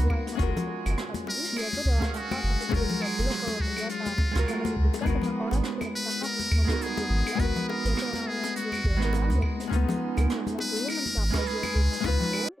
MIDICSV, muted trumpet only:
0, 0, Header, 1, 2, 480
1, 0, Start_track
1, 0, Tempo, 582524
1, 325, Time_signature, 4, 2, 24, 8
1, 10288, End_track
2, 0, Start_track
2, 0, Title_t, "Muted trumpet"
2, 0, Program_c, 0, 59
2, 1065, Note_on_c, 0, 70, 121
2, 1279, Note_off_c, 0, 70, 0
2, 1302, Note_on_c, 0, 68, 115
2, 1741, Note_off_c, 0, 68, 0
2, 1785, Note_on_c, 0, 66, 102
2, 2259, Note_on_c, 0, 70, 117
2, 2271, Note_off_c, 0, 66, 0
2, 2497, Note_on_c, 0, 68, 109
2, 2509, Note_off_c, 0, 70, 0
2, 2976, Note_on_c, 0, 66, 95
2, 2988, Note_off_c, 0, 68, 0
2, 3211, Note_off_c, 0, 66, 0
2, 3216, Note_on_c, 0, 65, 94
2, 3898, Note_off_c, 0, 65, 0
2, 4908, Note_on_c, 0, 71, 116
2, 5121, Note_off_c, 0, 71, 0
2, 5142, Note_on_c, 0, 70, 121
2, 5625, Note_on_c, 0, 68, 103
2, 5637, Note_off_c, 0, 70, 0
2, 6099, Note_on_c, 0, 71, 108
2, 6112, Note_off_c, 0, 68, 0
2, 6333, Note_off_c, 0, 71, 0
2, 6337, Note_on_c, 0, 70, 107
2, 6819, Note_on_c, 0, 68, 99
2, 6832, Note_off_c, 0, 70, 0
2, 7053, Note_off_c, 0, 68, 0
2, 7056, Note_on_c, 0, 66, 99
2, 7738, Note_off_c, 0, 66, 0
2, 8742, Note_on_c, 0, 71, 123
2, 8957, Note_off_c, 0, 71, 0
2, 8981, Note_on_c, 0, 70, 125
2, 9455, Note_on_c, 0, 68, 105
2, 9467, Note_off_c, 0, 70, 0
2, 9934, Note_on_c, 0, 71, 127
2, 9946, Note_off_c, 0, 68, 0
2, 10288, Note_off_c, 0, 71, 0
2, 10288, End_track
0, 0, End_of_file